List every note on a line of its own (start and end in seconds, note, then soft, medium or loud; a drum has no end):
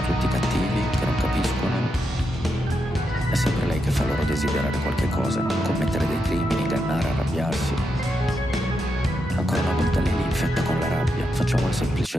0.00 0.43 B2 medium
0.00 0.43 D#3 medium
0.00 0.68 F#3 medium
0.00 0.19 A3 loud
0.00 0.18 B3 medium
0.00 0.66 D#4 loud
0.00 1.41 D#4 medium
0.00 0.17 F#4 loud
0.17 0.33 B1 medium
0.17 0.44 A3 medium
0.17 0.44 B3 medium
0.17 0.45 F#4 medium
0.43 0.58 B1 medium
0.43 0.69 D#3 medium
0.43 0.69 A3 medium
0.43 0.68 B3 medium
0.43 0.67 F#4 medium
0.43 snare loud
0.43 ride bell medium
0.56 kick medium
0.67 0.84 B1 medium
0.67 1.20 B2 medium
0.67 0.93 D#3 medium
0.67 0.93 F#3 medium
0.67 0.94 A3 medium
0.67 0.94 B3 medium
0.67 0.94 D#4 medium
0.67 0.95 F#4 medium
0.81 snare soft
0.93 1.09 B1 medium
0.93 1.42 B2 medium
0.93 1.43 D#3 medium
0.93 1.19 F#3 medium
0.93 1.20 A3 medium
0.93 1.19 B3 medium
0.93 1.16 D#4 loud
0.93 1.18 F#4 medium
0.93 kick loud
0.93 ride bell medium
1.17 1.34 B1 medium
1.17 1.42 F#3 medium
1.17 1.44 B3 medium
1.17 1.44 D#4 medium
1.17 1.45 F#4 medium
1.17 kick medium
1.21 1.43 B2 medium
1.21 1.44 A3 medium
1.32 snare soft
1.43 1.59 B1 medium
1.43 1.93 B2 medium
1.43 1.93 D#3 medium
1.43 1.70 F#3 medium
1.43 1.69 A3 loud
1.43 1.69 B3 medium
1.43 1.68 D#4 medium
1.43 1.67 F#4 loud
1.43 snare loud
1.43 ride bell medium
1.68 1.84 B2 medium
1.68 1.94 F#3 medium
1.68 1.94 A3 medium
1.68 1.93 B3 medium
1.68 1.93 D#4 medium
1.68 1.93 F#4 medium
1.94 2.19 E1 medium
1.94 2.18 E2 medium
1.94 2.18 B2 medium
1.94 2.18 E3 medium
1.94 kick loud
1.94 crash loud
2.19 2.43 E1 medium
2.19 2.43 E2 medium
2.19 2.43 B2 medium
2.19 kick medium
2.19 closed hi-hat medium
2.32 snare soft
2.44 2.69 E1 medium
2.44 2.68 E2 medium
2.44 2.68 B2 medium
2.44 snare loud
2.44 closed hi-hat medium
2.67 2.94 E1 medium
2.67 2.93 E2 medium
2.67 2.70 G4 medium
2.67 closed hi-hat medium
2.71 2.93 B2 medium
2.71 2.96 G#4 medium
2.91 3.20 G#1 medium
2.91 2.94 F4 medium
2.95 3.19 E2 medium
2.95 3.20 B2 medium
2.95 3.20 E3 loud
2.95 3.08 F#4 medium
2.95 kick loud
2.95 closed hi-hat medium
3.07 3.18 B4 medium
3.15 3.18 A#4 medium
3.19 3.45 B1 medium
3.19 3.44 E2 medium
3.19 3.44 B2 medium
3.19 3.45 B4 medium
3.19 closed hi-hat medium
3.46 3.71 G#1 medium
3.46 3.70 E2 medium
3.46 3.70 B2 medium
3.46 3.71 E3 medium
3.46 snare loud
3.46 closed hi-hat medium
3.71 3.96 C#2 medium
3.71 3.94 E2 medium
3.71 3.95 B2 medium
3.71 closed hi-hat medium
3.85 snare soft
3.96 4.22 D2 medium
3.96 4.20 D3 medium
3.96 4.21 A3 medium
3.96 4.21 D4 loud
3.96 4.08 E4 medium
3.96 kick loud
3.96 closed hi-hat medium
4.08 4.83 B4 medium
4.22 4.47 D2 medium
4.22 4.45 D3 medium
4.22 4.45 A3 medium
4.22 kick medium
4.22 closed hi-hat medium
4.47 4.72 D2 medium
4.47 4.70 D3 medium
4.47 4.71 A3 medium
4.47 snare loud
4.47 closed hi-hat medium
4.72 4.98 D2 medium
4.72 4.97 D3 medium
4.72 4.97 A3 medium
4.72 4.97 D4 medium
4.72 closed hi-hat medium
4.85 5.10 B4 medium
4.98 5.23 F#2 medium
4.98 5.21 D3 medium
4.98 5.22 A3 medium
4.98 kick loud
4.98 closed hi-hat medium
5.07 5.10 D#4 medium
5.12 5.49 E4 medium
5.24 5.49 A2 medium
5.24 5.47 D3 medium
5.24 5.47 A3 medium
5.24 closed hi-hat medium
5.46 5.74 F#2 medium
5.46 5.73 D3 medium
5.46 5.49 D#4 medium
5.50 5.74 A3 medium
5.50 5.74 D4 loud
5.50 6.98 E4 medium
5.50 snare loud
5.50 closed hi-hat medium
5.75 6.00 A1 medium
5.75 5.98 D3 medium
5.75 5.98 A3 medium
5.75 closed hi-hat medium
5.88 kick medium
5.88 snare soft
6.00 6.25 A1 medium
6.00 6.24 A2 medium
6.00 6.24 E3 medium
6.00 6.25 A3 medium
6.00 kick medium
6.00 closed hi-hat medium
6.25 6.50 A1 medium
6.25 6.48 A2 medium
6.25 6.48 E3 medium
6.25 kick medium
6.25 closed hi-hat medium
6.51 6.76 A1 medium
6.51 6.74 A2 medium
6.51 6.74 E3 medium
6.51 snare loud
6.51 closed hi-hat medium
6.76 7.01 A1 medium
6.76 6.99 A2 medium
6.76 6.99 E3 medium
6.76 closed hi-hat medium
7.01 7.26 C#2 medium
7.01 7.25 A2 medium
7.01 7.26 E3 medium
7.01 7.26 A3 loud
7.01 kick loud
7.01 closed hi-hat medium
7.27 7.52 E2 medium
7.27 7.50 A2 medium
7.27 7.50 E3 medium
7.27 closed hi-hat medium
7.52 7.77 C#2 medium
7.52 7.76 A2 medium
7.52 7.76 E3 medium
7.52 7.77 A3 loud
7.52 snare loud
7.52 closed hi-hat medium
7.77 8.03 B1 medium
7.77 8.01 B2 medium
7.77 8.02 F#3 medium
7.77 8.02 B3 medium
7.77 kick loud
7.77 closed hi-hat medium
7.99 8.28 B1 medium
7.99 8.27 B2 medium
7.99 8.27 F#3 medium
7.99 8.03 C5 medium
7.99 closed hi-hat medium
8.03 8.27 B3 medium
8.03 8.20 C#5 loud
8.20 8.37 G#4 medium
8.28 8.53 B1 medium
8.28 8.52 B2 medium
8.28 8.52 F#3 medium
8.28 kick medium
8.28 closed hi-hat medium
8.37 8.53 C#5 medium
8.50 8.76 B2 medium
8.50 8.77 F#3 medium
8.50 8.53 C5 medium
8.50 snare loud
8.50 closed hi-hat medium
8.54 8.78 B1 medium
8.54 8.71 C#5 medium
8.71 8.87 G#4 medium
8.79 9.04 B1 medium
8.79 9.03 B2 medium
8.79 9.04 F#3 medium
8.79 9.04 B3 medium
8.79 closed hi-hat medium
8.88 9.05 C#5 medium
9.04 9.29 D#2 medium
9.04 9.28 B2 medium
9.04 9.28 F#3 medium
9.04 9.31 B4 medium
9.04 kick loud
9.04 closed hi-hat medium
9.30 9.55 F#2 medium
9.30 9.53 B2 medium
9.30 9.53 F#3 medium
9.30 closed hi-hat medium
9.53 9.80 D#2 medium
9.53 9.79 B2 medium
9.53 9.79 F#3 medium
9.53 9.80 B3 medium
9.53 9.56 G4 medium
9.53 snare loud
9.53 closed hi-hat medium
9.57 9.80 B3 medium
9.57 9.81 G#4 medium
9.80 10.06 F#1 medium
9.80 10.04 B2 medium
9.80 10.04 F#3 medium
9.80 10.05 B3 medium
9.80 10.05 G#4 medium
9.80 closed hi-hat medium
9.93 kick medium
10.06 10.31 E1 medium
10.06 10.30 E2 medium
10.06 10.30 B2 medium
10.06 10.31 E3 medium
10.06 10.30 E4 medium
10.06 10.30 G#4 medium
10.06 kick medium
10.06 closed hi-hat medium
10.31 10.56 E1 medium
10.31 10.55 E2 medium
10.31 10.55 B2 medium
10.31 10.55 G#4 medium
10.31 10.55 B4 medium
10.31 kick medium
10.31 closed hi-hat medium
10.44 snare soft
10.56 10.82 E1 medium
10.56 10.80 E2 medium
10.56 10.80 B2 medium
10.56 10.80 G#4 medium
10.56 10.80 B4 medium
10.56 snare loud
10.56 closed hi-hat medium
10.81 11.07 E1 medium
10.81 11.05 E2 medium
10.81 11.06 B2 medium
10.81 11.05 G#4 medium
10.81 11.07 B4 medium
10.81 closed hi-hat medium
11.07 11.32 G#1 medium
11.07 11.32 E2 medium
11.07 11.32 B2 medium
11.07 11.32 E3 medium
11.07 11.57 G#4 loud
11.07 kick loud
11.07 closed hi-hat medium
11.33 11.58 B1 medium
11.33 11.56 E2 medium
11.33 11.56 B2 medium
11.33 closed hi-hat medium
11.58 11.83 G#1 medium
11.58 11.83 E2 medium
11.58 11.82 B2 medium
11.58 11.83 E3 medium
11.58 snare loud
11.58 closed hi-hat medium
11.84 12.05 C#2 medium
11.84 12.05 E2 medium
11.84 12.05 B2 medium
11.84 closed hi-hat medium
11.97 snare soft